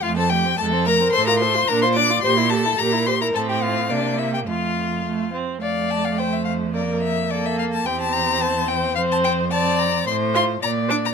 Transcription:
X:1
M:2/4
L:1/16
Q:1/4=108
K:F
V:1 name="Violin"
f a g2 a2 b2 | c' b c'2 b c' d'2 | c'2 a2 b2 c' b | a g f2 d2 e g |
f6 z2 | f2 a f g e f2 | d2 e2 d e f a | g a b2 a2 g2 |
f a g2 a2 b2 | c'2 c'2 b2 d' b |]
V:2 name="Violin"
F A G2 A2 B2 | c B c2 B c d2 | c2 A2 B2 c B | A G F2 D2 E G |
F6 z2 | d4 c4 | B4 A4 | G4 c4 |
c4 d4 | c4 d4 |]
V:3 name="Viola"
A, C A, C A, C A, C | A F A F D F D F | G E G E G E G E | C4 B,4 |
A,4 A,2 C2 | A,8 | B,4 B,4 | C8 |
C4 C4 | z2 F z3 D z |]
V:4 name="Cello" clef=bass
F,,4 F,,4 | A,,4 B,,4 | B,,4 B,,4 | A,,4 C,4 |
F,,6 z2 | F,,8- | F,,8 | E,,8 |
F,,8 | A,,4 B,,4 |]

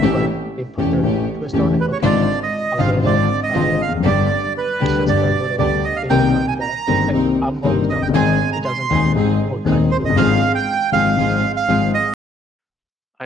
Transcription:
X:1
M:4/4
L:1/16
Q:1/4=119
K:Cm
V:1 name="Bandoneon"
=e2 z12 =B ^c | d3 e3 f2 d3 e3 f2 | d4 =B4 d4 d2 e f | g3 a b4 z6 e g |
a3 b c'4 z6 c e | f3 g3 f4- f f3 e2 |]
V:2 name="String section"
[=A,^CG]2 z4 [A,CG]2 [A,CG]2 z2 [A,CG]2 z2 | [A,,CDF]2 z4 [A,,CDF]2 [A,,CDF]2 z2 [A,,CDF]2 z2 | [=B,DG]2 z4 [B,DG]2 [B,DG]2 z2 [B,DG]2 z2 | [CEB]2 z4 [CEB]2 [CEB]2 z2 [CEB]2 z2 |
[CEA]2 z4 [CEA]2 [CEA]2 z2 [CEA]2 z2 | [A,,CFA]2 z4 [A,,CFA]2 [A,,CFA]2 z2 [A,,CFA]2 z2 |]
V:3 name="Grand piano" clef=bass
[=A,,,=A,,=E,=A,^CG]2 z4 [=E,,,=E,,E,A,CG]2 [A,,,A,,E,A,CG]2 z2 [E,,,E,,E,A,CG]2 z2 | [A,,,A,,D,A,CF]2 z4 [A,,,A,,D,A,CF]2 [A,,,A,,D,A,CF]2 z2 [A,,,A,,D,A,CF]2 z/2 =E,,/2 F,,/2 ^F,,/2 | [G,,,G,,D,G,=B,G]2 z4 [D,,D,G,B,G]2 [G,,,G,,D,G,B,G]2 z2 [D,,D,G,B,G]2 z2 | [C,,C,E,B,CG]2 z4 [G,,,G,,E,B,CG]2 [C,,C,E,B,CG]2 z2 [G,,,G,,E,B,CG]2 z/2 F,,,/2 ^F,,,/2 G,,,/2 |
[A,,,A,,E,A,CA]2 z4 [E,,,E,,E,A,CA]2 [A,,,A,,E,A,CA]2 z2 [E,,,E,,E,A,CA]2 z/2 F,,,/2 ^F,,,/2 G,,,/2 | [A,,,A,,F,A,CA]2 z4 [A,,,A,,F,A,CA]2 [A,,,A,,F,A,CA]2 z2 [A,,,A,,F,A,CA]2 z2 |]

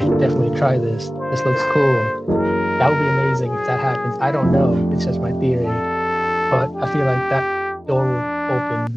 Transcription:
X:1
M:4/4
L:1/8
Q:"Swing" 1/4=54
K:F
V:1 name="Muted trumpet"
z2 c2 B2 _A _F | z2 A2 G2 D2 |]
V:2 name="Upright piano"
[G,,D,B,FA]4 [_G,,_F,B,_A_e]4 | [F,,F,A,DG]8 |]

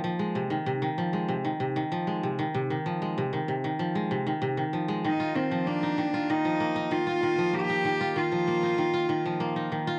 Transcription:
X:1
M:4/4
L:1/16
Q:1/4=96
K:Fdor
V:1 name="Cello"
z16 | z16 | E2 C2 D4 E4 F4 | G4 F8- F2 z2 |]
V:2 name="Kora" clef=bass
F, A, C, E, C, E, F, A, C, E, C, E, F, A, C, E, | C, E, F, A, C, E, C, E, F, A, C, E, C, E, F, A, | E, F E, F, B, E E, F E, F, B, E E, F E, F, | B, E E, F E, F, B, E E, F E, F, B, E E, F |]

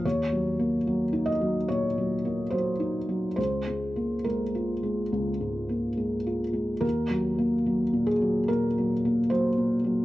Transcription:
X:1
M:4/4
L:1/8
Q:1/4=72
K:Ebdor
V:1 name="Felt piano"
d3 e d2 c2 | c2 B4- B z | B3 A B2 c2 |]
V:2 name="Felt piano" clef=bass
(3E,, G, B, (3G, E G, (3B,, G, B, (3G, E G, | (3D,, A, B, (3A, F A, (3D,, A,, B, (3A, F A, | (3E,, G, B, (3G, B,, G, (3B,, G, B, (3G, B,, G, |]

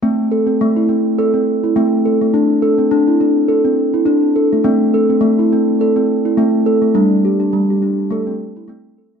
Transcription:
X:1
M:4/4
L:1/16
Q:"Swing 16ths" 1/4=104
K:Am
V:1 name="Steel tongue drum"
C2 A C2 E C2 A C2 E C2 A A, | z2 A C2 E D2 A C2 E z2 A A, | C2 A C2 E C2 A C2 E C2 A A, | D2 G D2 G D2 A C2 E C2 A A, |]
V:2 name="Steel tongue drum"
A,4 A,2 z6 A,2 z2 | D4 D2 z6 D2 z2 | A,4 A,2 z6 A,2 z2 | G,4 G,2 z2 A,4 A,2 z2 |]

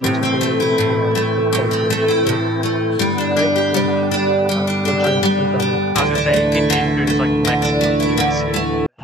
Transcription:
X:1
M:4/4
L:1/16
Q:1/4=81
K:Am
V:1 name="Steel-string acoustic guitar"
A,, C A, E A,,2 A,2 A,, C A, E A,,2 A,2 | G, D D G G,2 D2 G, D D G G,2 D2 | D, D A, E D,2 A,2 D, D A, E D,2 A,2 |]
V:2 name="Tonewheel organ" clef=bass
[A,,E,C]16 | [G,,D,B,]16 | [D,,A,,E,]16 |]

